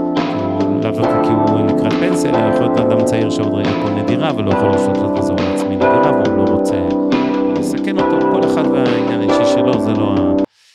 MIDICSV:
0, 0, Header, 1, 7, 480
1, 0, Start_track
1, 0, Key_signature, 0, "major"
1, 0, Tempo, 869565
1, 572, Time_signature, 4, 2, 24, 8
1, 5767, End_track
2, 0, Start_track
2, 0, Title_t, "Clean electric guitar"
2, 0, Program_c, 0, 27
2, 86, Note_on_c, 0, 60, 84
2, 92, Note_on_c, 0, 64, 73
2, 97, Note_on_c, 0, 65, 87
2, 329, Note_off_c, 0, 60, 0
2, 332, Note_off_c, 0, 64, 0
2, 334, Note_off_c, 0, 65, 0
2, 566, Note_on_c, 0, 60, 103
2, 572, Note_on_c, 0, 64, 98
2, 577, Note_on_c, 0, 65, 112
2, 749, Note_off_c, 0, 60, 0
2, 752, Note_off_c, 0, 64, 0
2, 755, Note_off_c, 0, 65, 0
2, 1287, Note_on_c, 0, 60, 82
2, 1292, Note_on_c, 0, 64, 75
2, 1297, Note_on_c, 0, 65, 91
2, 1410, Note_off_c, 0, 60, 0
2, 1412, Note_off_c, 0, 64, 0
2, 1415, Note_off_c, 0, 65, 0
2, 2006, Note_on_c, 0, 60, 83
2, 2011, Note_on_c, 0, 64, 77
2, 2017, Note_on_c, 0, 65, 90
2, 2249, Note_off_c, 0, 60, 0
2, 2251, Note_off_c, 0, 64, 0
2, 2254, Note_off_c, 0, 65, 0
2, 2486, Note_on_c, 0, 62, 105
2, 2492, Note_on_c, 0, 64, 99
2, 2497, Note_on_c, 0, 71, 117
2, 2669, Note_off_c, 0, 62, 0
2, 2672, Note_off_c, 0, 64, 0
2, 2675, Note_off_c, 0, 71, 0
2, 3207, Note_on_c, 0, 62, 86
2, 3212, Note_on_c, 0, 64, 77
2, 3217, Note_on_c, 0, 71, 92
2, 3330, Note_off_c, 0, 62, 0
2, 3332, Note_off_c, 0, 64, 0
2, 3335, Note_off_c, 0, 71, 0
2, 3927, Note_on_c, 0, 62, 85
2, 3932, Note_on_c, 0, 64, 77
2, 3939, Note_on_c, 0, 71, 92
2, 4170, Note_off_c, 0, 62, 0
2, 4172, Note_off_c, 0, 64, 0
2, 4175, Note_off_c, 0, 71, 0
2, 4409, Note_on_c, 0, 62, 111
2, 4414, Note_on_c, 0, 64, 98
2, 4419, Note_on_c, 0, 71, 116
2, 4590, Note_off_c, 0, 62, 0
2, 4593, Note_off_c, 0, 64, 0
2, 4595, Note_off_c, 0, 71, 0
2, 5126, Note_on_c, 0, 62, 83
2, 5132, Note_on_c, 0, 64, 74
2, 5137, Note_on_c, 0, 71, 90
2, 5249, Note_off_c, 0, 62, 0
2, 5252, Note_off_c, 0, 64, 0
2, 5255, Note_off_c, 0, 71, 0
2, 5767, End_track
3, 0, Start_track
3, 0, Title_t, "Tine electric piano"
3, 0, Program_c, 1, 4
3, 0, Control_c, 1, 64, 127
3, 0, Note_on_c, 1, 53, 78
3, 0, Note_on_c, 1, 60, 69
3, 0, Note_on_c, 1, 62, 69
3, 0, Note_on_c, 1, 69, 84
3, 0, Note_on_c, 1, 76, 74
3, 539, Note_off_c, 1, 53, 0
3, 541, Note_off_c, 1, 60, 0
3, 543, Note_off_c, 1, 62, 0
3, 545, Note_off_c, 1, 76, 0
3, 548, Note_off_c, 1, 69, 0
3, 563, Note_on_c, 1, 53, 74
3, 568, Note_on_c, 1, 60, 67
3, 571, Note_on_c, 1, 62, 63
3, 576, Note_on_c, 1, 76, 67
3, 581, Note_on_c, 1, 69, 80
3, 1259, Note_off_c, 1, 53, 0
3, 1261, Note_off_c, 1, 60, 0
3, 1263, Note_off_c, 1, 62, 0
3, 1265, Note_off_c, 1, 76, 0
3, 1268, Note_off_c, 1, 69, 0
3, 1284, Note_on_c, 1, 53, 68
3, 1288, Note_on_c, 1, 60, 64
3, 1292, Note_on_c, 1, 62, 67
3, 1296, Note_on_c, 1, 76, 66
3, 1301, Note_on_c, 1, 72, 75
3, 2459, Note_off_c, 1, 53, 0
3, 2462, Note_off_c, 1, 60, 0
3, 2463, Note_off_c, 1, 62, 0
3, 2465, Note_off_c, 1, 76, 0
3, 2468, Note_off_c, 1, 72, 0
3, 2482, Note_on_c, 1, 55, 73
3, 2487, Note_on_c, 1, 60, 70
3, 2491, Note_on_c, 1, 62, 70
3, 2495, Note_on_c, 1, 64, 66
3, 2499, Note_on_c, 1, 71, 81
3, 2500, Control_c, 1, 64, 0
3, 2596, Control_c, 1, 64, 127
3, 3178, Note_off_c, 1, 55, 0
3, 3181, Note_off_c, 1, 60, 0
3, 3183, Note_off_c, 1, 62, 0
3, 3185, Note_off_c, 1, 64, 0
3, 3187, Note_off_c, 1, 71, 0
3, 3204, Note_on_c, 1, 55, 78
3, 3208, Note_on_c, 1, 60, 75
3, 3212, Note_on_c, 1, 62, 73
3, 3217, Note_on_c, 1, 64, 73
3, 3221, Note_on_c, 1, 71, 89
3, 4379, Note_off_c, 1, 55, 0
3, 4381, Note_off_c, 1, 60, 0
3, 4384, Note_off_c, 1, 62, 0
3, 4386, Note_off_c, 1, 64, 0
3, 4388, Note_off_c, 1, 71, 0
3, 4404, Note_on_c, 1, 55, 72
3, 4408, Note_on_c, 1, 60, 66
3, 4413, Note_on_c, 1, 62, 67
3, 4417, Note_on_c, 1, 64, 66
3, 4421, Note_on_c, 1, 71, 79
3, 5099, Note_off_c, 1, 55, 0
3, 5101, Note_off_c, 1, 60, 0
3, 5104, Note_off_c, 1, 62, 0
3, 5106, Note_off_c, 1, 64, 0
3, 5108, Note_off_c, 1, 71, 0
3, 5125, Note_on_c, 1, 55, 73
3, 5129, Note_on_c, 1, 60, 64
3, 5133, Note_on_c, 1, 62, 63
3, 5138, Note_on_c, 1, 64, 63
3, 5141, Note_on_c, 1, 74, 77
3, 5767, Note_off_c, 1, 55, 0
3, 5767, Note_off_c, 1, 60, 0
3, 5767, Note_off_c, 1, 62, 0
3, 5767, Note_off_c, 1, 64, 0
3, 5767, Note_off_c, 1, 74, 0
3, 5767, End_track
4, 0, Start_track
4, 0, Title_t, "Fingered electric bass"
4, 0, Program_c, 2, 33
4, 90, Note_on_c, 2, 33, 84
4, 173, Note_off_c, 2, 33, 0
4, 331, Note_on_c, 2, 43, 94
4, 413, Note_off_c, 2, 43, 0
4, 572, Note_on_c, 2, 38, 94
4, 871, Note_off_c, 2, 38, 0
4, 930, Note_on_c, 2, 38, 84
4, 1013, Note_off_c, 2, 38, 0
4, 1291, Note_on_c, 2, 38, 85
4, 1455, Note_off_c, 2, 38, 0
4, 1531, Note_on_c, 2, 47, 91
4, 1695, Note_off_c, 2, 47, 0
4, 1771, Note_on_c, 2, 33, 76
4, 1889, Note_off_c, 2, 33, 0
4, 2012, Note_on_c, 2, 33, 85
4, 2094, Note_off_c, 2, 33, 0
4, 2252, Note_on_c, 2, 43, 92
4, 2334, Note_off_c, 2, 43, 0
4, 2491, Note_on_c, 2, 36, 96
4, 2790, Note_off_c, 2, 36, 0
4, 2852, Note_on_c, 2, 36, 88
4, 2933, Note_off_c, 2, 36, 0
4, 3212, Note_on_c, 2, 36, 86
4, 3375, Note_off_c, 2, 36, 0
4, 3451, Note_on_c, 2, 45, 94
4, 3615, Note_off_c, 2, 45, 0
4, 3692, Note_on_c, 2, 43, 80
4, 3810, Note_off_c, 2, 43, 0
4, 3932, Note_on_c, 2, 48, 84
4, 4014, Note_off_c, 2, 48, 0
4, 4173, Note_on_c, 2, 40, 93
4, 4254, Note_off_c, 2, 40, 0
4, 4412, Note_on_c, 2, 36, 94
4, 4710, Note_off_c, 2, 36, 0
4, 4772, Note_on_c, 2, 36, 86
4, 4854, Note_off_c, 2, 36, 0
4, 5132, Note_on_c, 2, 36, 86
4, 5295, Note_off_c, 2, 36, 0
4, 5372, Note_on_c, 2, 45, 93
4, 5535, Note_off_c, 2, 45, 0
4, 5612, Note_on_c, 2, 43, 76
4, 5767, Note_off_c, 2, 43, 0
4, 5767, End_track
5, 0, Start_track
5, 0, Title_t, "Muted clean electric guitar strokes"
5, 928, Note_on_c, 9, 29, 78
5, 983, Note_off_c, 9, 29, 0
5, 1049, Note_on_c, 9, 29, 31
5, 1105, Note_off_c, 9, 29, 0
5, 1167, Note_on_c, 9, 29, 106
5, 1222, Note_off_c, 9, 29, 0
5, 1527, Note_on_c, 9, 29, 31
5, 1583, Note_off_c, 9, 29, 0
5, 2847, Note_on_c, 9, 29, 80
5, 2902, Note_off_c, 9, 29, 0
5, 2966, Note_on_c, 9, 29, 32
5, 3021, Note_off_c, 9, 29, 0
5, 3086, Note_on_c, 9, 29, 104
5, 3141, Note_off_c, 9, 29, 0
5, 3447, Note_on_c, 9, 29, 32
5, 3502, Note_off_c, 9, 29, 0
5, 4767, Note_on_c, 9, 29, 82
5, 4823, Note_off_c, 9, 29, 0
5, 4888, Note_on_c, 9, 29, 32
5, 4943, Note_off_c, 9, 29, 0
5, 5007, Note_on_c, 9, 29, 101
5, 5062, Note_off_c, 9, 29, 0
5, 5367, Note_on_c, 9, 29, 31
5, 5423, Note_off_c, 9, 29, 0
5, 5767, End_track
6, 0, Start_track
6, 0, Title_t, "Muted fingered electric bass strokes"
6, 3813, Note_on_c, 9, 29, 43
6, 3869, Note_off_c, 9, 29, 0
6, 5767, End_track
7, 0, Start_track
7, 0, Title_t, "Drums"
7, 94, Note_on_c, 9, 38, 111
7, 94, Note_on_c, 9, 42, 87
7, 149, Note_off_c, 9, 38, 0
7, 149, Note_off_c, 9, 42, 0
7, 214, Note_on_c, 9, 42, 38
7, 270, Note_off_c, 9, 42, 0
7, 334, Note_on_c, 9, 42, 65
7, 389, Note_off_c, 9, 42, 0
7, 454, Note_on_c, 9, 42, 39
7, 509, Note_off_c, 9, 42, 0
7, 571, Note_on_c, 9, 36, 116
7, 574, Note_on_c, 9, 42, 91
7, 627, Note_off_c, 9, 36, 0
7, 629, Note_off_c, 9, 42, 0
7, 694, Note_on_c, 9, 42, 39
7, 749, Note_off_c, 9, 42, 0
7, 814, Note_on_c, 9, 42, 64
7, 869, Note_off_c, 9, 42, 0
7, 934, Note_on_c, 9, 42, 38
7, 989, Note_off_c, 9, 42, 0
7, 1053, Note_on_c, 9, 38, 118
7, 1053, Note_on_c, 9, 42, 90
7, 1108, Note_off_c, 9, 38, 0
7, 1108, Note_off_c, 9, 42, 0
7, 1174, Note_on_c, 9, 42, 40
7, 1229, Note_off_c, 9, 42, 0
7, 1291, Note_on_c, 9, 36, 62
7, 1294, Note_on_c, 9, 42, 62
7, 1346, Note_off_c, 9, 36, 0
7, 1349, Note_off_c, 9, 42, 0
7, 1414, Note_on_c, 9, 42, 40
7, 1469, Note_off_c, 9, 42, 0
7, 1531, Note_on_c, 9, 36, 119
7, 1533, Note_on_c, 9, 42, 91
7, 1586, Note_off_c, 9, 36, 0
7, 1588, Note_off_c, 9, 42, 0
7, 1654, Note_on_c, 9, 42, 37
7, 1709, Note_off_c, 9, 42, 0
7, 1773, Note_on_c, 9, 42, 35
7, 1828, Note_off_c, 9, 42, 0
7, 1894, Note_on_c, 9, 42, 39
7, 1949, Note_off_c, 9, 42, 0
7, 2013, Note_on_c, 9, 38, 115
7, 2013, Note_on_c, 9, 42, 89
7, 2068, Note_off_c, 9, 38, 0
7, 2068, Note_off_c, 9, 42, 0
7, 2133, Note_on_c, 9, 42, 38
7, 2189, Note_off_c, 9, 42, 0
7, 2252, Note_on_c, 9, 42, 69
7, 2308, Note_off_c, 9, 42, 0
7, 2372, Note_on_c, 9, 42, 40
7, 2427, Note_off_c, 9, 42, 0
7, 2491, Note_on_c, 9, 36, 120
7, 2491, Note_on_c, 9, 42, 91
7, 2546, Note_off_c, 9, 42, 0
7, 2547, Note_off_c, 9, 36, 0
7, 2611, Note_on_c, 9, 38, 36
7, 2611, Note_on_c, 9, 42, 38
7, 2667, Note_off_c, 9, 38, 0
7, 2667, Note_off_c, 9, 42, 0
7, 2731, Note_on_c, 9, 42, 63
7, 2786, Note_off_c, 9, 42, 0
7, 2851, Note_on_c, 9, 42, 37
7, 2907, Note_off_c, 9, 42, 0
7, 2970, Note_on_c, 9, 38, 120
7, 2970, Note_on_c, 9, 42, 89
7, 3026, Note_off_c, 9, 38, 0
7, 3026, Note_off_c, 9, 42, 0
7, 3090, Note_on_c, 9, 42, 37
7, 3146, Note_off_c, 9, 42, 0
7, 3211, Note_on_c, 9, 42, 64
7, 3266, Note_off_c, 9, 42, 0
7, 3330, Note_on_c, 9, 42, 39
7, 3386, Note_off_c, 9, 42, 0
7, 3450, Note_on_c, 9, 42, 90
7, 3451, Note_on_c, 9, 36, 120
7, 3505, Note_off_c, 9, 42, 0
7, 3507, Note_off_c, 9, 36, 0
7, 3570, Note_on_c, 9, 42, 37
7, 3625, Note_off_c, 9, 42, 0
7, 3691, Note_on_c, 9, 42, 35
7, 3746, Note_off_c, 9, 42, 0
7, 3812, Note_on_c, 9, 42, 39
7, 3867, Note_off_c, 9, 42, 0
7, 3931, Note_on_c, 9, 38, 119
7, 3931, Note_on_c, 9, 42, 90
7, 3987, Note_off_c, 9, 38, 0
7, 3987, Note_off_c, 9, 42, 0
7, 4052, Note_on_c, 9, 42, 37
7, 4107, Note_off_c, 9, 42, 0
7, 4171, Note_on_c, 9, 42, 64
7, 4226, Note_off_c, 9, 42, 0
7, 4292, Note_on_c, 9, 42, 38
7, 4347, Note_off_c, 9, 42, 0
7, 4412, Note_on_c, 9, 36, 120
7, 4412, Note_on_c, 9, 42, 90
7, 4467, Note_off_c, 9, 36, 0
7, 4467, Note_off_c, 9, 42, 0
7, 4532, Note_on_c, 9, 42, 36
7, 4587, Note_off_c, 9, 42, 0
7, 4651, Note_on_c, 9, 42, 61
7, 4707, Note_off_c, 9, 42, 0
7, 4771, Note_on_c, 9, 42, 37
7, 4826, Note_off_c, 9, 42, 0
7, 4890, Note_on_c, 9, 38, 114
7, 4890, Note_on_c, 9, 42, 86
7, 4945, Note_off_c, 9, 38, 0
7, 4945, Note_off_c, 9, 42, 0
7, 5010, Note_on_c, 9, 42, 37
7, 5065, Note_off_c, 9, 42, 0
7, 5131, Note_on_c, 9, 42, 57
7, 5132, Note_on_c, 9, 36, 64
7, 5186, Note_off_c, 9, 42, 0
7, 5187, Note_off_c, 9, 36, 0
7, 5251, Note_on_c, 9, 42, 38
7, 5306, Note_off_c, 9, 42, 0
7, 5371, Note_on_c, 9, 42, 84
7, 5372, Note_on_c, 9, 36, 120
7, 5426, Note_off_c, 9, 42, 0
7, 5427, Note_off_c, 9, 36, 0
7, 5492, Note_on_c, 9, 42, 36
7, 5547, Note_off_c, 9, 42, 0
7, 5612, Note_on_c, 9, 36, 60
7, 5612, Note_on_c, 9, 42, 33
7, 5667, Note_off_c, 9, 36, 0
7, 5667, Note_off_c, 9, 42, 0
7, 5732, Note_on_c, 9, 42, 36
7, 5767, Note_off_c, 9, 42, 0
7, 5767, End_track
0, 0, End_of_file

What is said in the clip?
כי הוא, לאו דווקא כי הוא לקראת פנסיה, אלא יכול להיות אדם צעיר שעוד רגע קונה דירה ולא יכול להרשות לעצמו מזון עצמי לדירה, והוא לא רוצה אה, לסכן אותו. כל אחד והעניין האישי שלו, זה לא ה...